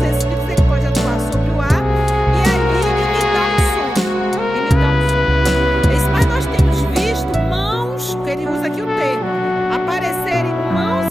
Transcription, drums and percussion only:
0.20 closed hi-hat loud
0.57 kick medium
0.57 closed hi-hat medium
0.95 snare loud
0.95 closed hi-hat medium
1.32 closed hi-hat medium
1.70 kick medium
1.70 closed hi-hat medium
2.08 closed hi-hat medium
2.45 snare loud
2.45 closed hi-hat medium
2.82 closed hi-hat medium
3.21 closed hi-hat medium
3.58 kick medium
3.58 closed hi-hat medium
3.96 snare loud
3.96 closed hi-hat medium
4.33 closed hi-hat medium
4.71 kick medium
4.71 closed hi-hat medium
5.09 closed hi-hat medium
5.45 snare medium
5.45 closed hi-hat medium
5.83 kick medium
5.83 closed hi-hat medium
6.21 kick medium
6.21 closed hi-hat medium
6.59 kick medium
6.59 closed hi-hat medium
6.96 snare loud
6.96 closed hi-hat medium
7.34 closed hi-hat medium

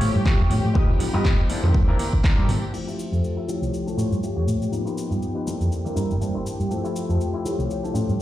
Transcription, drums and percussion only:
0.01 open hi-hat loud
0.01 tambourine medium
0.01 high conga medium
0.15 tambourine soft
0.26 kick loud
0.26 clap loud
0.50 open hi-hat medium
0.50 tambourine medium
0.50 high conga medium
0.50 low conga medium
0.64 tambourine soft
0.75 kick loud
0.75 tambourine medium
0.89 tambourine soft
0.89 high conga medium
0.99 open hi-hat loud
0.99 tambourine loud
0.99 low conga loud
1.14 tambourine soft
1.25 kick loud
1.25 clap loud
1.25 tambourine medium
1.25 high conga medium
1.39 tambourine soft
1.50 open hi-hat medium
1.50 tambourine medium
1.63 tambourine soft
1.63 high conga medium
1.63 low conga medium
1.74 kick loud
1.74 tambourine medium
1.88 tambourine soft
1.99 open hi-hat loud
1.99 tambourine medium
1.99 high conga medium
2.13 kick medium
2.13 tambourine soft
2.24 kick loud
2.24 clap loud
2.24 tambourine medium
2.38 tambourine soft
2.49 open hi-hat medium
2.49 tambourine loud
2.49 high conga medium
2.49 low conga medium
2.62 tambourine soft
2.74 crash medium
2.74 shaker soft
2.88 shaker soft
2.99 shaker medium
3.13 shaker soft
3.24 shaker soft
3.49 shaker medium
3.63 shaker soft
3.74 shaker soft
3.88 shaker soft
3.99 shaker medium
4.12 shaker soft
4.23 shaker soft
4.48 shaker medium
4.62 shaker soft
4.73 shaker soft
4.87 shaker soft
4.98 shaker medium
5.12 shaker soft
5.22 shaker soft
5.47 shaker medium
5.61 shaker soft
5.72 shaker soft
5.86 shaker soft
5.97 shaker medium
6.11 shaker soft
6.22 shaker soft
6.46 shaker medium
6.60 shaker soft
6.71 shaker soft
6.85 shaker soft
6.96 shaker medium
7.10 shaker soft
7.21 shaker soft
7.46 shaker medium
7.60 shaker soft
7.71 shaker soft
7.85 shaker soft
7.95 shaker medium
8.09 shaker soft

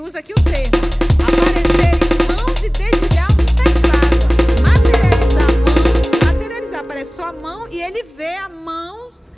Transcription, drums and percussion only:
0.37 kick loud
0.37 closed hi-hat medium
0.46 snare soft
0.55 closed hi-hat medium
0.65 closed hi-hat soft
0.73 snare loud
0.73 closed hi-hat medium
0.83 snare soft
0.92 closed hi-hat medium
1.01 snare medium
1.10 kick loud
1.10 closed hi-hat medium
1.19 snare soft
1.28 snare medium
1.28 closed hi-hat medium
1.33 snare medium
1.33 closed hi-hat medium
1.38 snare loud
1.38 closed hi-hat medium
1.42 snare medium
1.42 closed hi-hat medium
1.46 snare loud
1.46 closed hi-hat medium
1.56 snare medium
1.65 snare medium
1.65 closed hi-hat medium
1.70 snare medium
1.70 closed hi-hat medium
1.74 snare medium
1.74 closed hi-hat medium
1.79 snare medium
1.79 closed hi-hat medium
1.83 kick loud
1.83 closed hi-hat medium
1.93 snare soft
2.01 snare loud
2.01 closed hi-hat medium
2.11 snare loud
2.11 closed hi-hat medium
2.20 snare loud
2.20 closed hi-hat medium
2.29 snare soft
2.38 closed hi-hat medium
2.48 snare soft
2.56 closed hi-hat medium
2.75 closed hi-hat medium
2.93 snare loud
2.93 closed hi-hat medium
3.02 snare soft
3.11 kick loud
3.11 open hi-hat medium
3.29 kick loud
3.29 closed hi-hat medium
3.39 snare soft
3.48 closed hi-hat medium
3.57 closed hi-hat soft
3.66 snare loud
3.66 closed hi-hat medium
3.75 snare soft
3.84 snare loud
3.84 closed hi-hat medium
3.94 snare loud
3.94 closed hi-hat medium
4.02 snare loud
4.02 closed hi-hat medium
4.12 snare loud
4.12 closed hi-hat medium
4.21 closed hi-hat medium
4.30 snare soft
4.39 snare loud
4.39 closed hi-hat medium
4.49 snare medium
4.57 closed hi-hat medium
4.67 kick loud
4.75 kick loud
4.75 closed hi-hat medium
4.85 snare medium
4.94 snare loud
4.94 closed hi-hat medium
5.03 kick medium
5.12 snare loud
5.12 closed hi-hat medium
5.22 snare soft
5.30 closed hi-hat medium
5.40 snare soft
5.49 snare loud
5.49 closed hi-hat medium
5.67 snare loud
5.67 closed hi-hat medium
5.76 snare loud
5.76 closed hi-hat medium
5.85 snare loud
5.85 closed hi-hat medium
5.95 snare soft
6.04 closed hi-hat medium
6.13 snare loud
6.13 closed hi-hat medium
6.22 kick loud
6.22 snare loud
6.22 clap medium

